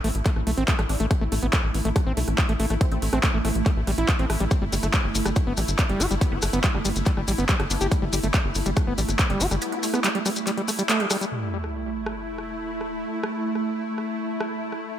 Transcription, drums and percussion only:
0.04 open hi-hat
0.15 closed hi-hat
0.26 kick, clap, closed hi-hat
0.36 cross-stick
0.47 open hi-hat
0.57 closed hi-hat
0.68 kick, clap, closed hi-hat
0.79 cross-stick, closed hi-hat
0.89 open hi-hat
1.00 closed hi-hat
1.11 kick, cross-stick, closed hi-hat
1.32 open hi-hat
1.43 closed hi-hat
1.53 kick, cross-stick, clap, closed hi-hat
1.74 open hi-hat
1.85 closed hi-hat
1.96 kick, cross-stick, closed hi-hat
2.17 open hi-hat
2.28 cross-stick, closed hi-hat
2.38 kick, clap, closed hi-hat
2.49 closed hi-hat
2.60 open hi-hat
2.70 cross-stick, closed hi-hat
2.81 kick, closed hi-hat
2.92 closed hi-hat
3.02 open hi-hat
3.13 cross-stick, closed hi-hat
3.23 kick, clap, closed hi-hat
3.45 cross-stick, open hi-hat
3.55 closed hi-hat
3.66 kick, clap, closed hi-hat
3.87 cross-stick, open hi-hat
3.98 closed hi-hat
4.09 kick, clap, closed hi-hat
4.19 closed hi-hat
4.30 cross-stick, open hi-hat
4.40 closed hi-hat
4.51 kick, closed hi-hat, maracas
4.72 open hi-hat, maracas
4.83 cross-stick, closed hi-hat, maracas
4.93 kick, clap, closed hi-hat, maracas
5.15 open hi-hat, maracas
5.26 cross-stick, closed hi-hat, maracas
5.36 kick, closed hi-hat, maracas
5.57 cross-stick, open hi-hat, maracas
5.68 closed hi-hat, maracas
5.79 kick, clap, closed hi-hat, maracas
5.89 closed hi-hat
6.00 cross-stick, open hi-hat, maracas
6.11 closed hi-hat, maracas
6.21 kick, closed hi-hat, maracas
6.42 cross-stick, open hi-hat, maracas
6.53 closed hi-hat, maracas
6.63 kick, clap, closed hi-hat, maracas
6.75 cross-stick
6.85 open hi-hat, maracas
6.96 closed hi-hat, maracas
7.06 kick, clap, closed hi-hat, maracas
7.17 cross-stick
7.28 open hi-hat, maracas
7.38 closed hi-hat, maracas
7.49 kick, clap, closed hi-hat, maracas
7.60 cross-stick, closed hi-hat
7.70 open hi-hat, maracas
7.81 closed hi-hat, maracas
7.91 kick, cross-stick, closed hi-hat, maracas
8.13 open hi-hat, maracas
8.23 closed hi-hat, maracas
8.34 kick, cross-stick, clap, closed hi-hat, maracas
8.55 open hi-hat, maracas
8.66 closed hi-hat, maracas
8.76 kick, cross-stick, closed hi-hat, maracas
8.98 open hi-hat, maracas
9.09 cross-stick, closed hi-hat, maracas
9.19 kick, clap, closed hi-hat, maracas
9.30 closed hi-hat
9.40 open hi-hat, maracas
9.51 cross-stick, closed hi-hat, maracas
9.61 closed hi-hat, maracas
9.72 closed hi-hat
9.83 open hi-hat, maracas
9.94 cross-stick, closed hi-hat, maracas
10.04 clap, closed hi-hat, maracas
10.15 closed hi-hat
10.26 cross-stick, open hi-hat, maracas
10.36 closed hi-hat, maracas
10.47 clap, closed hi-hat, maracas
10.57 closed hi-hat
10.68 cross-stick, open hi-hat, maracas
10.79 closed hi-hat, maracas
10.89 clap, closed hi-hat, maracas
11.00 closed hi-hat
11.10 cross-stick, open hi-hat, maracas
11.21 closed hi-hat, maracas
11.64 cross-stick
12.06 cross-stick
12.38 cross-stick
12.81 cross-stick
13.23 cross-stick
13.55 cross-stick
13.98 cross-stick
14.40 cross-stick
14.72 cross-stick

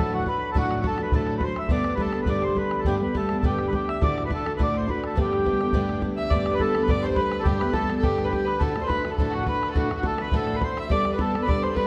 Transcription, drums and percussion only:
0.13 bodhran
0.20 bodhran
0.26 bodhran
0.55 bodhran
0.71 bodhran
0.84 bodhran
0.91 bodhran
0.98 bodhran
1.12 bodhran
1.27 bodhran
1.33 bodhran
1.41 bodhran
1.56 bodhran
1.69 bodhran
1.84 bodhran
1.98 bodhran
2.06 bodhran
2.13 bodhran
2.26 bodhran
2.42 bodhran
2.49 bodhran
2.56 bodhran
2.71 bodhran
2.85 bodhran
3.15 bodhran
3.22 bodhran
3.29 bodhran
3.43 bodhran
3.59 bodhran
3.66 bodhran
3.73 bodhran
3.89 bodhran
4.02 bodhran
4.18 bodhran
4.31 bodhran
4.38 bodhran
4.46 bodhran
4.60 bodhran
4.74 bodhran
4.82 bodhran
4.88 bodhran
5.04 bodhran
5.17 bodhran
5.33 bodhran
5.46 bodhran
5.53 bodhran
5.61 bodhran
5.73 bodhran
5.89 bodhran
5.96 bodhran
6.02 bodhran
6.18 bodhran
6.31 bodhran
6.46 bodhran
6.60 bodhran
6.67 bodhran
6.75 bodhran
6.89 bodhran
7.04 bodhran
7.11 bodhran
7.16 bodhran
7.32 bodhran
7.45 bodhran
7.61 bodhran
7.73 bodhran
7.83 bodhran
7.90 bodhran
8.03 bodhran
8.18 bodhran
8.26 bodhran
8.33 bodhran
8.48 bodhran
8.61 bodhran
8.76 bodhran
8.90 bodhran
8.97 bodhran
9.05 bodhran
9.18 bodhran
9.33 bodhran
9.39 bodhran
9.47 bodhran
9.63 bodhran
9.75 bodhran
9.91 bodhran
10.03 bodhran
10.11 bodhran
10.18 bodhran
10.32 bodhran
10.47 bodhran
10.54 bodhran
10.61 bodhran
10.77 bodhran
10.90 bodhran
11.05 bodhran
11.19 bodhran
11.27 bodhran
11.35 bodhran
11.49 bodhran
11.63 bodhran
11.70 bodhran
11.76 bodhran

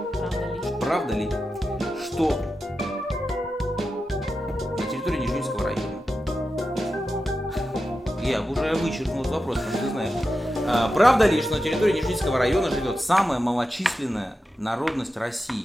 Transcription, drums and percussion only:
0.14 kick, closed hi-hat
0.31 kick, closed hi-hat
0.63 closed hi-hat
0.81 snare, closed hi-hat
1.12 kick, closed hi-hat
1.31 kick, closed hi-hat
1.62 kick, closed hi-hat
1.80 snare, closed hi-hat
2.12 closed hi-hat
2.22 snare
2.30 kick, closed hi-hat
2.61 closed hi-hat
2.80 snare, closed hi-hat
3.10 kick, closed hi-hat
3.29 kick, closed hi-hat
3.60 kick, closed hi-hat
3.78 snare, closed hi-hat
4.10 kick, closed hi-hat
4.21 snare
4.28 kick, closed hi-hat
4.59 closed hi-hat
4.78 snare, closed hi-hat
5.08 kick, closed hi-hat
5.27 kick, closed hi-hat
5.59 kick, snare, closed hi-hat
5.77 snare, closed hi-hat
6.08 kick, closed hi-hat
6.27 kick, closed hi-hat
6.58 closed hi-hat
6.77 snare, closed hi-hat
7.08 closed hi-hat
7.26 kick, closed hi-hat
7.57 kick, snare, closed hi-hat
7.76 snare, closed hi-hat
8.06 kick, closed hi-hat
8.17 snare
8.25 kick, closed hi-hat
8.56 kick, closed hi-hat
8.75 snare, closed hi-hat
9.05 kick, closed hi-hat
9.24 kick, closed hi-hat
9.55 kick, snare, closed hi-hat
9.74 snare, closed hi-hat
10.06 open hi-hat
10.16 snare
10.23 kick, closed hi-hat
10.55 closed hi-hat
10.73 snare, closed hi-hat
11.05 closed hi-hat
11.23 kick, closed hi-hat
11.54 kick, snare, closed hi-hat
11.73 snare, closed hi-hat
12.03 kick, open hi-hat
12.21 kick, closed hi-hat
12.53 kick, closed hi-hat
12.71 snare, closed hi-hat

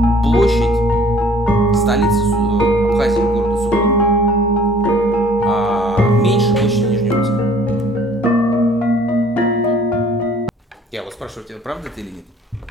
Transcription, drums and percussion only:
0.09 kendang slap
0.35 kendang high
0.64 kendang slap
0.92 kendang low
1.20 kendang slap
1.49 kendang low
1.76 kendang slap
2.04 kendang low
2.32 kendang slap
2.61 kendang high, kendang low
2.88 kendang slap
3.16 kendang high
3.72 kendang high
4.00 kendang slap
4.57 kendang slap
4.85 kendang high
5.12 kendang slap
5.40 kendang low
5.69 kendang slap
5.97 kendang high, kendang low
6.26 kendang slap
6.53 kendang low
6.82 kendang slap
7.10 kendang high
7.68 kendang low
8.23 kendang high
8.53 kendang slap
9.09 kendang slap
9.37 kendang high
9.65 kendang slap
9.93 kendang low
10.21 kendang slap

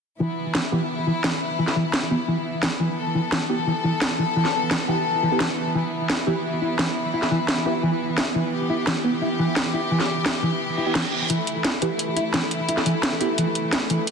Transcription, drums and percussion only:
0.55 snare
1.24 snare
1.68 snare
1.93 snare
2.63 snare
3.32 snare
4.02 snare
4.45 snare
4.71 snare
5.40 snare
6.10 snare
6.79 snare
7.22 snare
7.48 snare
8.18 snare
8.87 snare
9.56 snare
10.00 snare
10.26 snare
10.95 snare
11.30 closed hi-hat
11.47 closed hi-hat
11.65 snare, closed hi-hat
11.82 closed hi-hat
11.99 closed hi-hat
12.17 closed hi-hat
12.34 snare, closed hi-hat
12.51 closed hi-hat
12.69 closed hi-hat
12.77 snare
12.86 closed hi-hat
13.03 snare, closed hi-hat
13.21 closed hi-hat
13.38 closed hi-hat
13.55 closed hi-hat
13.73 snare, closed hi-hat
13.90 closed hi-hat
14.07 closed hi-hat

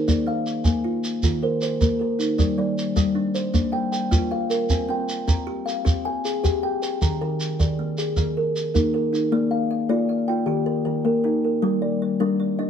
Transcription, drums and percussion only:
0.08 shekere
0.46 shekere
0.65 shekere
1.04 shekere
1.23 shekere
1.61 shekere
1.81 shekere
2.20 shekere
2.39 shekere
2.78 shekere
2.97 shekere
3.35 shekere
3.54 shekere
3.93 shekere
4.12 shekere
4.51 shekere
4.70 shekere
5.09 shekere
5.28 shekere
5.68 shekere
5.86 shekere
6.25 shekere
6.45 shekere
6.83 shekere
7.02 shekere
7.40 shekere
7.60 shekere
7.98 shekere
8.17 shekere
8.56 shekere
8.75 shekere
9.14 shekere

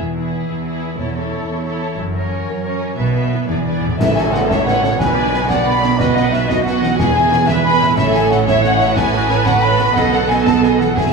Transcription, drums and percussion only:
4.00 concert bass drum, snare, crash, tam-tam
4.18 snare
4.34 snare
4.51 concert bass drum, snare
4.68 snare
4.84 snare
5.00 concert bass drum, snare
5.34 snare
5.50 concert bass drum, snare
5.83 snare
6.00 concert bass drum, snare
6.17 snare
6.33 snare
6.50 concert bass drum, snare
6.67 snare
6.83 snare
7.00 concert bass drum, snare
7.33 snare
7.48 concert bass drum, snare
7.81 snare
7.98 concert bass drum, snare, crash
8.14 snare
8.31 snare
8.48 concert bass drum, snare
8.64 snare
8.80 snare
8.96 concert bass drum, snare
9.30 snare
9.46 concert bass drum, snare
9.79 snare
9.96 concert bass drum, snare
10.13 snare
10.30 snare
10.47 concert bass drum, snare
10.63 snare
10.80 snare
10.97 concert bass drum, snare

